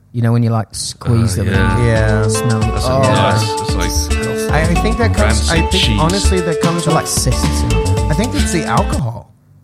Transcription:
1.54 D4, kick, shaker
1.70 shaker
1.81 udu
1.96 A3, kick, shaker
2.08 shaker
2.23 shaker
2.34 C4
2.50 shaker
2.62 F#4, kick, shaker
2.76 udu, shaker
3.03 D4, shaker
3.16 shaker
3.31 shaker
3.42 A4
3.57 shaker
3.68 D4, kick, shaker
3.84 shaker
3.95 udu
4.10 D2 A3, shaker
4.23 shaker
4.38 shaker
4.49 C4, kick
4.64 kick, shaker
4.75 A1 F#4, shaker
4.91 shaker
5.02 F#2
5.17 D2 D4, udu, shaker
5.30 shaker
5.45 shaker
5.56 D2 A4
5.71 udu, shaker
5.83 D4, kick, shaker
5.98 shaker
6.10 closed hi-hat
6.24 D2 A3, udu, shaker
6.37 shaker
6.52 shaker
6.63 C4, snare, closed hi-hat
6.79 shaker
6.90 F#4, shaker
7.06 shaker
7.16 D2, kick, closed hi-hat, udu
7.31 D2 D4, shaker
7.44 snare, shaker
7.59 shaker
7.70 A1 A4, closed hi-hat
7.85 F#2, shaker
7.97 D4, kick, shaker
8.13 shaker
8.24 closed hi-hat
8.38 D2 A3, udu, shaker
8.51 shaker
8.66 shaker
8.77 C4, kick, closed hi-hat
8.92 kick, shaker

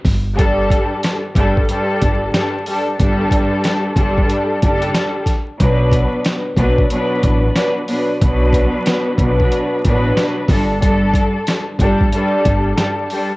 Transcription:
0.05 G1, kick, snare, open hi-hat
0.36 G2 G3 D4 A4, kick, closed hi-hat
0.70 kick, closed hi-hat
1.03 snare, closed hi-hat
1.35 G1 G2 G3 D4 A4, kick, closed hi-hat
1.57 kick
1.69 G2 G3 D4 A4, closed hi-hat
2.01 G1, kick, closed hi-hat
2.33 G2 G3 D4 A4, snare, closed hi-hat
2.66 G2 G3 D4 A4, open hi-hat
2.98 G1 G2 G3 D4 A4, kick, closed hi-hat
3.31 kick, closed hi-hat
3.64 snare, closed hi-hat
3.95 G1 G2 G3 D4 A4, kick, closed hi-hat
4.18 kick
4.30 closed hi-hat
4.62 F#1 G3 D4 A4, kick, closed hi-hat
4.82 closed hi-hat
4.95 snare, closed hi-hat
5.26 kick, snare, closed hi-hat
5.60 B1 B2 F#3 D4 B4, kick, closed hi-hat
5.92 kick, closed hi-hat
6.25 snare, closed hi-hat
6.57 B1 B2 F#3 D4 B4, kick, closed hi-hat
6.79 kick
6.90 B2 F#3 D4 B4, closed hi-hat
7.23 A1, kick, closed hi-hat
7.55 B2 F#3 D4 B4, snare, closed hi-hat
7.87 B2 F#3 D4 B4, open hi-hat
8.21 B1 B2 F#3 D4 B4, kick, closed hi-hat
8.53 kick, closed hi-hat
8.86 snare, closed hi-hat
9.18 B1 B2 F#3 D4 B4, kick, closed hi-hat
9.40 kick
9.52 closed hi-hat
9.84 A1 B2 F#3 D4 B4, kick, closed hi-hat
10.17 snare, closed hi-hat
10.48 G1 G2 G3 D4 A4, kick, snare, open hi-hat
10.79 G2 G3 D4 A4, kick, closed hi-hat
11.14 kick, closed hi-hat
11.47 snare, closed hi-hat
11.79 G1 G2 G3 D4 A4, kick, closed hi-hat
12.01 kick
12.12 G2 G3 D4 A4, closed hi-hat
12.45 G1, kick, closed hi-hat
12.77 G2 G3 D4 A4, snare, closed hi-hat
13.10 G2 G3 D4 A4, open hi-hat

